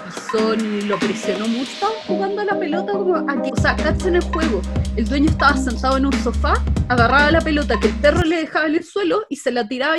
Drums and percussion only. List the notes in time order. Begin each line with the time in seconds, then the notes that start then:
0.17 kick, closed hi-hat
0.29 low woodblock
0.38 snare, closed hi-hat
0.50 kick
0.59 closed hi-hat
0.81 closed hi-hat
0.93 low woodblock
1.02 snare, closed hi-hat
1.23 closed hi-hat
1.35 kick
1.45 closed hi-hat
1.66 closed hi-hat
3.57 kick, closed hi-hat
3.69 low woodblock
3.79 snare, closed hi-hat
3.91 kick
4.00 closed hi-hat
4.21 open hi-hat
4.33 low woodblock
4.42 snare, closed hi-hat
4.64 closed hi-hat
4.76 kick
4.85 closed hi-hat
5.06 closed hi-hat
5.27 kick, closed hi-hat
5.40 low woodblock
5.49 closed hi-hat
5.70 closed hi-hat
5.91 open hi-hat
6.13 snare, closed hi-hat
6.34 closed hi-hat
6.55 closed hi-hat
6.67 kick
6.76 kick, closed hi-hat
6.98 kick, closed hi-hat
7.10 low woodblock
7.19 snare, closed hi-hat
7.31 kick
7.40 closed hi-hat
7.62 open hi-hat
7.74 low woodblock
7.83 snare, closed hi-hat
8.04 closed hi-hat
8.16 kick